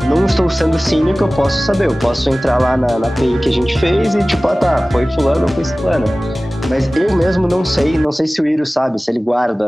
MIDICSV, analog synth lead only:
0, 0, Header, 1, 2, 480
1, 0, Start_track
1, 0, Key_signature, -1, "minor"
1, 0, Tempo, 576923
1, 1201, Time_signature, 4, 2, 24, 8
1, 6697, End_track
2, 0, Start_track
2, 0, Title_t, "Analog synth lead"
2, 0, Program_c, 0, 81
2, 0, Note_on_c, 0, 77, 123
2, 253, Note_on_c, 0, 76, 113
2, 265, Note_off_c, 0, 77, 0
2, 736, Note_on_c, 0, 74, 98
2, 749, Note_off_c, 0, 76, 0
2, 969, Note_off_c, 0, 74, 0
2, 978, Note_on_c, 0, 73, 89
2, 1089, Note_off_c, 0, 73, 0
2, 1105, Note_on_c, 0, 73, 86
2, 1544, Note_off_c, 0, 73, 0
2, 2647, Note_on_c, 0, 70, 102
2, 3130, Note_on_c, 0, 77, 127
2, 3143, Note_off_c, 0, 70, 0
2, 4093, Note_on_c, 0, 76, 105
2, 4106, Note_off_c, 0, 77, 0
2, 4576, Note_on_c, 0, 74, 93
2, 4588, Note_off_c, 0, 76, 0
2, 4812, Note_on_c, 0, 73, 93
2, 4825, Note_off_c, 0, 74, 0
2, 4932, Note_off_c, 0, 73, 0
2, 4937, Note_on_c, 0, 73, 92
2, 5380, Note_off_c, 0, 73, 0
2, 6697, End_track
0, 0, End_of_file